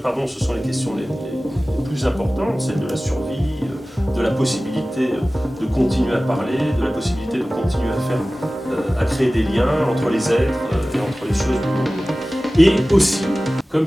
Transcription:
0.41 grand piano C4 D#4 G4 A#4, kick, ride
0.53 ride
0.64 transistor combo organ C3, grand piano C4 D#4 G4 C5, ride
0.76 snare
0.86 transistor combo organ G3, snare, ride
0.99 snare
1.09 transistor combo organ D#3, grand piano C4 D#4 G4 A#4, ride
1.22 ride
1.32 transistor combo organ C4, ride
1.45 transistor combo organ C4, snare
1.55 transistor combo organ F3, kick, ride
1.68 grand piano C4 D#4 G4 A#4, kick
1.78 transistor combo organ C3, snare, ride
1.91 snare
2.01 kick, ride
2.14 transistor combo organ G3
2.24 grand piano C4 D#4 G4 A#4, kick, ride
2.37 snare
2.47 transistor combo organ C3, grand piano C4 D#4 G4 A#4, ride
2.70 transistor combo organ G3, snare, ride
2.82 snare
2.93 transistor combo organ D#3, grand piano C4 D#4 G4 A#4, ride
3.05 kick
3.16 grand piano C4 D#4 G4 A#4, transistor combo organ C4, ride
3.28 transistor combo organ C4
3.39 transistor combo organ F3, kick, ride
3.62 transistor combo organ C3, snare, ride
3.74 snare
3.85 ride
3.97 transistor combo organ G3, kick
4.07 grand piano C4 D#4 G4 A#4, kick, ride
4.20 ride
4.30 transistor combo organ C3, grand piano C4 D#4 G4 C5, ride
4.43 snare
4.53 transistor combo organ G3, snare, ride
4.66 snare
4.76 transistor combo organ D#3, grand piano C4 D#4 G4 A#4, ride
4.88 ride
4.98 transistor combo organ C4, ride
5.11 transistor combo organ C4, snare
5.21 transistor combo organ F3, kick, ride
5.34 grand piano C4 D#4 G4 A#4, kick
5.44 transistor combo organ C3, snare, ride
5.57 snare
5.68 kick, ride
5.79 transistor combo organ G3
5.91 grand piano C4 D#4 G4 A#4, kick, ride
6.03 snare
6.13 transistor combo organ C3, grand piano C4 D#4 G4 A#4, ride
6.36 transistor combo organ G3, snare, ride
6.49 snare
6.59 transistor combo organ D#3, grand piano C4 D#4 G4 A#4, ride
6.72 kick
6.82 transistor combo organ C4, grand piano C4 D#4 G4 A#4, ride
6.94 transistor combo organ C4
7.04 transistor combo organ F3, kick, ride
7.28 transistor combo organ A#3, ride
7.41 snare
7.51 grand piano C4 D#4 G4 A4, ride
7.63 transistor combo organ F3, kick
7.74 grand piano C4 D#4 G4 A#4, kick, ride
7.86 ride
7.96 transistor combo organ C3, grand piano C4 D#4 G4 C5, ride
8.09 snare
8.19 transistor combo organ G3, snare, ride
8.32 snare
8.42 transistor combo organ D#3, grand piano C4 D#4 G4 A#4, ride
8.55 ride
8.65 transistor combo organ C4, ride
8.77 transistor combo organ C4, snare
8.88 transistor combo organ F3, kick, ride
9.01 grand piano C4 D#4 G4 A#4, kick
9.11 transistor combo organ C3, snare, ride
9.23 transistor combo organ C3, snare
9.34 kick, ride
9.46 transistor combo organ G3
9.57 grand piano C4 D#4 G4 A#4, kick, ride
9.69 snare
9.79 transistor combo organ C3, grand piano C4 D#4 G4 A#4, ride
10.02 transistor combo organ G3, snare, ride
10.15 snare
10.25 transistor combo organ D#3, grand piano C4 D#4 G4 A#4, ride
10.38 kick
10.48 transistor combo organ C4, grand piano C4 D#4 G4 A#4, ride
10.60 transistor combo organ C4
10.71 transistor combo organ F3, kick, ride
10.94 transistor combo organ C3, snare, ride
11.06 transistor combo organ C3, snare
11.17 ride
11.30 transistor combo organ G3, kick
11.40 grand piano C4 D#4 G4 A#4, kick, ride
11.53 ride
11.63 transistor combo organ C3, grand piano C4 D#4 G4 C5, ride
11.76 snare
11.86 transistor combo organ G3, snare, ride
11.98 snare
12.09 transistor combo organ D#3, grand piano C4 D#4 G4 A#4, ride
12.21 ride
12.32 transistor combo organ C4, ride
12.44 transistor combo organ C4, snare
12.54 transistor combo organ F3, kick, ride
12.67 grand piano C4 D#4 G4 A#4, ride
12.77 transistor combo organ C3, ride
12.89 transistor combo organ C3, kick, ride
13.00 snare, ride
13.13 transistor combo organ G3, snare
13.23 grand piano C4 D#4 G4 A#4, ride
13.36 ride
13.46 transistor combo organ C3, grand piano C4 D#4 G4 A#4, ride

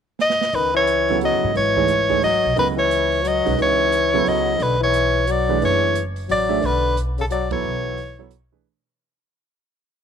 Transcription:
0.19 soprano saxophone D#5, snare
0.30 snare
0.41 snare
0.53 upright bass C#2, trombone D#3, soprano saxophone B4, open hi-hat
0.74 trombone E3, soprano saxophone C#5
0.87 closed hi-hat
1.08 grand piano C#3 F#3 B3 E4 A4, open hi-hat
1.21 trombone F#3, soprano saxophone D#5, closed hi-hat
1.33 upright bass F#2
1.44 upright bass G#2
1.54 upright bass G#1, trombone E3, soprano saxophone C#5, open hi-hat
1.76 grand piano E3 A3 D#4 G#4 C#5, kick
1.88 closed hi-hat
2.10 grand piano E3 A3 D#4 G#4 C#5, kick, open hi-hat
2.22 trombone F#3, soprano saxophone D#5, open hi-hat
2.45 upright bass B1
2.56 upright bass C#2, grand piano C#3 F#3 B3 E4 A4, trombone D#3, soprano saxophone B4, open hi-hat
2.76 trombone E3, soprano saxophone C#5
2.91 closed hi-hat
3.12 open hi-hat
3.24 trombone F#3, soprano saxophone D#5, closed hi-hat
3.45 upright bass B1, grand piano G#3 C#4 D#4 F#4 B4, open hi-hat
3.58 upright bass C#2, trombone E3, open hi-hat
3.62 soprano saxophone C#5
3.92 closed hi-hat
4.14 grand piano C#3 F#3 B3 E4 A4
4.26 upright bass C#2, trombone F#3, soprano saxophone D#5, open hi-hat
4.60 upright bass B1, trombone D3, soprano saxophone B4, open hi-hat
4.80 trombone E3, soprano saxophone C#5
4.94 closed hi-hat
5.27 trombone F#3, soprano saxophone D5, closed hi-hat
5.49 grand piano E3 A3 D4 G#4 B4
5.62 upright bass F#1, trombone E3, soprano saxophone C#5, open hi-hat
5.95 closed hi-hat
6.16 open hi-hat
6.29 upright bass A1, trombone F#3, soprano saxophone D5, open hi-hat
6.49 grand piano A3 D4 G#4 C#5 E5
6.63 upright bass B1, trombone D3, soprano saxophone B4, open hi-hat
6.97 closed hi-hat
7.18 trombone C#3, soprano saxophone A4, open hi-hat
7.31 trombone F#3, soprano saxophone D5, closed hi-hat
7.51 trombone E3, grand piano F#3 B3 E4 A4 C#5, soprano saxophone C#5, kick, ride
7.64 upright bass B1
7.97 open hi-hat
8.19 grand piano F#3 B3 E4 A4 C#5
8.31 closed hi-hat
8.52 grand piano E3 A3 D4 G#4 B4

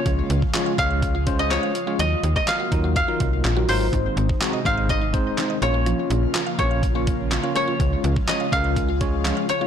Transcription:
Already playing: analog synth pad C#3 F3 F4, koto C#5
0.06 fm bass C#2, synth arpeggio sound F3, analog synth pad G#3, tine electric piano G#3 C#4 F4 C#5, kick, closed hi-hat
0.30 fm bass C#2, closed hi-hat
0.42 kick
0.54 tine electric piano G#3 C#4 F4 C#5, synth arpeggio sound F4, snare, clap, closed hi-hat
0.66 synth arpeggio sound F5
0.78 fm bass C#2, tine electric piano G#3 C#4 F4 C#5, koto F5, kick, closed hi-hat
0.91 synth arpeggio sound F5
1.02 kick, closed hi-hat
1.15 synth arpeggio sound F4
1.26 tine electric piano G#3 C#4 F4 C5, synth arpeggio sound C#4, kick, closed hi-hat
1.39 koto D#5
1.51 synth arpeggio sound F4, koto C#5, snare, clap, closed hi-hat
1.63 synth arpeggio sound F5
1.75 closed hi-hat
1.87 tine electric piano G#3 C#4 F4 C#5, synth arpeggio sound F4
1.99 fm bass D#2, analog synth pad D#3 F#3 A#3, synth arpeggio sound F#3, koto D#5, closed hi-hat
2.23 fm bass D#2, closed hi-hat
2.36 koto D#5, kick
2.48 synth arpeggio sound F4, koto F5, snare, clap, closed hi-hat
2.60 synth arpeggio sound F#4
2.72 fm bass D#2, tine electric piano F#3 D#4 F4 A#4, synth arpeggio sound F4, kick, closed hi-hat
2.84 synth arpeggio sound F#4
2.96 koto F5, kick, closed hi-hat
3.08 tine electric piano F#3 D#4 F4 A#4, synth arpeggio sound F4
3.20 fm bass C2, synth arpeggio sound D#4, kick, closed hi-hat
3.44 fm bass A#1, synth arpeggio sound F4, snare, clap, closed hi-hat
3.56 tine electric piano F#3 D#4 F4 A#4, synth arpeggio sound F#4
3.68 fm bass G#1, tine electric piano F#3 D#4 F4 A#4, koto C5, open hi-hat
3.81 synth arpeggio sound F4
3.92 fm bass G#1, analog synth pad C3 G#3 D#4, synth arpeggio sound D#3, tine electric piano G#3 C4 D#4 C5, kick, closed hi-hat
4.17 fm bass G#1, closed hi-hat
4.29 kick
4.41 tine electric piano G#3 C4 D#4 F#4, synth arpeggio sound D#4, snare, clap, closed hi-hat
4.53 synth arpeggio sound D#5
4.65 fm bass G#1, tine electric piano G#3 C4 D#4 C5, synth arpeggio sound D#4, koto F5, kick, closed hi-hat
4.77 synth arpeggio sound D#5
4.89 koto D#5, kick, closed hi-hat
5.01 synth arpeggio sound D#4
5.13 tine electric piano G#3 C4 D#4 C5, synth arpeggio sound C4, kick, closed hi-hat
5.38 synth arpeggio sound D#4, snare, clap, closed hi-hat
5.50 synth arpeggio sound D#5
5.62 fm bass A#1, analog synth pad C#3 F3 A#3 F4, tine electric piano A#3 C#4 F4 C#5, koto C#5, closed hi-hat
5.74 synth arpeggio sound F4
5.86 synth arpeggio sound F3, closed hi-hat
6.10 fm bass A#1, closed hi-hat
6.35 synth arpeggio sound F4, snare, clap, closed hi-hat
6.47 synth arpeggio sound F5
6.59 fm bass A#1, tine electric piano A#3 C#4 F4 C#5, synth arpeggio sound F4, koto C#5, kick, closed hi-hat
6.71 synth arpeggio sound F5
6.83 kick, closed hi-hat
6.95 tine electric piano A#3 C#4 F4 C#5, synth arpeggio sound F4
7.07 synth arpeggio sound C#4, kick, closed hi-hat
7.31 synth arpeggio sound F4, snare, clap, closed hi-hat
7.43 tine electric piano A#3 C#4 F4 C#5, synth arpeggio sound F5
7.55 tine electric piano A#3 C#4 F4 C#5, koto C#5, closed hi-hat
7.68 synth arpeggio sound F4
7.80 fm bass C#2, synth arpeggio sound F3, tine electric piano G#3 C#4 F4 C#5, analog synth pad G#3 F4, kick, closed hi-hat
8.04 fm bass C#2, closed hi-hat
8.16 kick
8.28 tine electric piano G#3 C#4 F4 C#5, synth arpeggio sound F4, koto D#5, snare, clap, closed hi-hat
8.40 synth arpeggio sound F5
8.52 fm bass C#2, tine electric piano G#3 C#4 F4 A#4, synth arpeggio sound F4, koto F5, kick, closed hi-hat
8.64 synth arpeggio sound F5
8.76 kick, closed hi-hat
8.89 synth arpeggio sound F4
9.01 tine electric piano G#3 C#4 F4 C#5, synth arpeggio sound C#4, kick, closed hi-hat
9.25 synth arpeggio sound F4, snare, clap, closed hi-hat
9.37 synth arpeggio sound F5
9.49 koto C#5, closed hi-hat
9.61 tine electric piano G#3 C#4 F4 C#5, synth arpeggio sound F4

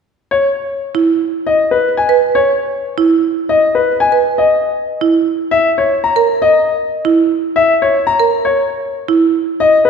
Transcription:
0.31 grand piano C#5
0.95 marimba E4
1.47 grand piano D#5
1.71 grand piano B4
1.97 grand piano G#5
2.09 marimba B4
2.35 grand piano C#5
2.98 marimba E4
3.49 grand piano D#5
3.75 grand piano B4
4.00 grand piano G#5
4.12 marimba B4
4.38 grand piano D#5
5.01 marimba E4
5.51 grand piano E5
5.78 grand piano C#5
6.04 grand piano A#5
6.16 marimba A#4
6.42 grand piano D#5
7.05 marimba E4
7.56 grand piano E5
7.82 grand piano C#5
8.07 grand piano A#5
8.20 marimba A#4
8.45 grand piano C#5
9.08 marimba E4
9.60 grand piano D#5
9.85 grand piano B4

